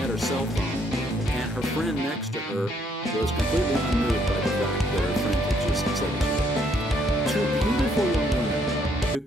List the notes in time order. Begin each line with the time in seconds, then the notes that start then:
0.03 A1 A2, open hi-hat
0.20 F2 F3, snare, open hi-hat
0.38 A1 A2, open hi-hat
0.49 snare
0.56 A1 A2, kick, crash
0.74 A1 A2, open hi-hat
0.91 C2 C3, snare, open hi-hat
1.09 A1 A2, open hi-hat
1.20 snare
1.26 D2 D3, kick, open hi-hat
1.44 A1 A2, open hi-hat
1.62 D#2 D#3, snare, open hi-hat
1.79 A1 A2, open hi-hat
1.97 F3
2.15 A2
2.33 D#3
2.50 A2
2.68 E3
3.03 F3, snare
3.23 floor tom
3.38 G1 G2 D3 G3 B4 D5, kick, crash
3.56 G1 G2 D3 G3, kick
3.74 G1 G2 D3 G3 B4 E5, snare, open hi-hat
3.91 D2 G2 D3 G3, kick
4.10 G1 G2 D3 G3 B4 D5, kick, open hi-hat
4.26 G1 G2 D3 G3 B4 D5, kick
4.43 G1 G2 D3 G3 G4 C5, snare, open hi-hat
4.61 G1 G2 D3 G3 G4 B4
4.79 G1 G2 D3 G3, kick, open hi-hat
4.97 G1 G2 D3 G3 B4 D5, kick
5.14 G1 G2 D3 G3, snare, open hi-hat
5.32 G1 G2 D3 G3, kick
5.50 G1 G2 D3 G3, kick, open hi-hat
5.67 G1 G2 D3 G3, kick
5.85 G1 G2 D3 G3, snare, open hi-hat
6.03 C2 G2 D3 G3
6.21 D2 D3 A3 D4 A4 D5, kick, crash
6.38 D2 D3 A3 D4, kick
6.55 D2 D3 A3 D4 A4 E5, snare, open hi-hat
6.73 A2 D3 A3 D4, kick
6.91 D2 D3 A3 D4 A4 D5, kick, open hi-hat
7.08 D2 D3 A3 D4, kick
7.25 D2 D3 A3 D4 A4 C5, snare, open hi-hat
7.43 D2 D3 A3 D4
7.60 D2 D3 A3 D4 F#4 B4, kick, open hi-hat
7.78 D2 D3 A3 D4 A4 D5, kick
7.96 D2 D3 A3 D4, snare, open hi-hat
8.13 D2 D3 A3 D4, kick
8.31 D2 D3 A3 D4, kick, open hi-hat
8.49 D2 D3 A3 D4
8.66 D2 D3 A3 D4, snare
8.84 B1 D3 A3 D4, floor tom
9.01 A1 A2 E3 A3 A4 D5, kick, crash